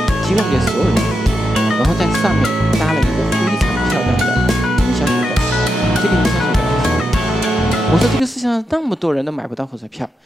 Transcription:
Already playing: clean electric guitar A3 A4
0.08 picked electric bass A1, clean electric guitar A2 C#5, kick, ride
0.24 clean electric guitar A4
0.37 clean electric guitar F#3 C#5, ride
0.53 picked electric bass E1
0.67 clean electric guitar A3 E5, ride
0.83 picked electric bass A1
0.96 clean electric guitar E4 C#5, snare, ride
1.11 clean electric guitar B4
1.26 picked electric bass A1, clean electric guitar A3 A4, kick, ride
1.55 picked electric bass A2, clean electric guitar B4 C#5, ride
1.71 clean electric guitar D#5
1.84 picked electric bass A1, clean electric guitar A2 C#5, kick, ride
2.00 clean electric guitar A4
2.14 clean electric guitar E3 C#5, ride
2.30 picked electric bass G#1
2.44 clean electric guitar C#4 E5, ride
2.60 picked electric bass A1
2.73 clean electric guitar E4 C#5, snare, ride
2.89 clean electric guitar B4
3.03 picked electric bass A1, clean electric guitar C#4 A4, kick, ride
3.32 picked electric bass A2, clean electric guitar G#4 C#5, ride
3.47 clean electric guitar D#5
3.61 picked electric bass B1, clean electric guitar B2 G#3 B3 D#4 D#5, kick, ride
3.65 clean electric guitar F#4
3.77 clean electric guitar B4
3.90 clean electric guitar G#3 D#5, ride
4.06 picked electric bass F#1
4.19 clean electric guitar A3 F#5, ride
4.36 picked electric bass B1, clean electric guitar B3
4.49 clean electric guitar D#4 C#5, snare, ride
4.64 clean electric guitar B4
4.78 picked electric bass B1, clean electric guitar B3 A4, kick, ride
5.07 picked electric bass B2, clean electric guitar F#4 C#5, ride
5.23 clean electric guitar D#5
5.36 picked electric bass B1, clean electric guitar B2 F#3 A3 D#5, overdriven electric guitar F#3 A3 D#4 A4, kick, crash
5.41 clean electric guitar D#4 A4
5.52 clean electric guitar B4
5.67 clean electric guitar F#3 D#5, overdriven electric guitar F#3 A3 D#4 A4, ride
5.82 picked electric bass A1
5.96 overdriven electric guitar F#3 A3 D#4 A4, clean electric guitar A3 F#5, ride
6.12 picked electric bass B1
6.25 clean electric guitar D#3 C#5, overdriven electric guitar F#3 A3 D#4 A4, snare, ride
6.40 clean electric guitar B4
6.54 picked electric bass B1, clean electric guitar C#3 A4, overdriven electric guitar F#3 A3 D#4 A4, kick, ride
6.84 picked electric bass E2, clean electric guitar B2 C#5, ride
7.00 clean electric guitar D#5
7.13 picked electric bass A1, clean electric guitar A2 F#3 A3 E4 C#5, overdriven electric guitar A3 C#4 F#4 A4, kick, ride
7.17 clean electric guitar A4
7.29 clean electric guitar A4
7.42 clean electric guitar F#3 C#5, overdriven electric guitar A3 C#4 F#4 A4, ride
7.58 picked electric bass E1
7.71 overdriven electric guitar A3 C#4 F#4 A4, clean electric guitar A3 E5, ride
7.88 picked electric bass A1
8.01 overdriven electric guitar A3 C#4 F#4 A4, clean electric guitar C#4 C#5, snare, ride
8.16 clean electric guitar E4

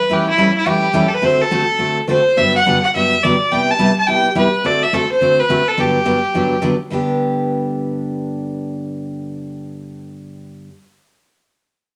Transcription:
Already playing: fiddle B4
0.10 steel-string acoustic guitar A2 E3 G3 C#4 E4 A4, fiddle G4
0.29 fiddle E4
0.38 steel-string acoustic guitar A2 E3 G3 C#4 E4 A4
0.57 fiddle E4
0.66 steel-string acoustic guitar A2 E3 G3 C#4 E4 A4, fiddle G4
0.93 steel-string acoustic guitar A2 E3 G3 C#4 E4 A4
1.09 fiddle A4
1.14 fiddle B4
1.22 steel-string acoustic guitar D3 A3 C4 F#4 A4, fiddle C5
1.42 fiddle A4
1.51 steel-string acoustic guitar D3 A3 C4 F#4 A4
1.79 steel-string acoustic guitar D3 A3 C4 F#4 A4
2.07 steel-string acoustic guitar D3 A3 C4 F#4 A4, fiddle C5
2.37 steel-string acoustic guitar G2 D3 F#3 B3 D4 G4, fiddle E5
2.56 fiddle F#5
2.66 steel-string acoustic guitar G2 D3 F#3 B3 D4 G4
2.83 fiddle F#5
2.95 steel-string acoustic guitar G2 D3 F#3 B3 D4 G4, fiddle E5
3.23 steel-string acoustic guitar G2 D3 F#3 B3 D4 G4, fiddle D5
3.52 steel-string acoustic guitar C3 G3 B3 E4 G4, fiddle G5
3.71 fiddle A5
3.79 steel-string acoustic guitar C3 G3 B3 E4 G4
3.98 fiddle A5
4.07 steel-string acoustic guitar C3 G3 B3 E4 G4, fiddle G5
4.35 steel-string acoustic guitar C3 G3 B3 E4 G4, fiddle B4
4.64 steel-string acoustic guitar D3 A3 C4 F#4 A4, fiddle D5
4.83 fiddle E5
4.93 steel-string acoustic guitar D3 A3 C4 F#4 A4, fiddle A4
5.11 fiddle C5
5.21 steel-string acoustic guitar D3 A3 C4 F#4 A4
5.40 fiddle B4
5.49 steel-string acoustic guitar D3 A3 C4 F#4 A4
5.68 fiddle A4
5.77 steel-string acoustic guitar G2 D3 F#3 B3 D4 G4, fiddle G4
6.05 steel-string acoustic guitar G2 D3 F#3 B3 D4 G4
6.34 steel-string acoustic guitar G2 D3 F#3 B3 D4 G4
6.62 steel-string acoustic guitar G2 D3 F#3 B3 D4 G4
6.90 steel-string acoustic guitar G2 D3 B3 D4 G4

